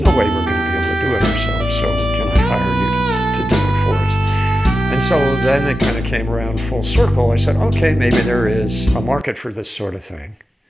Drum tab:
HH |x-xx-xx-xx-x|x-xx-xx-xx-x|
SD |---o-----o--|---o-----o--|
BD |o-----o-----|o-----o----o|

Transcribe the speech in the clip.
no way we're going to be able to do it ourselves. So can I hire you to, to do it for us? And so then it kind of came around full circle. I said, okay, maybe there is a market for this sort of thing.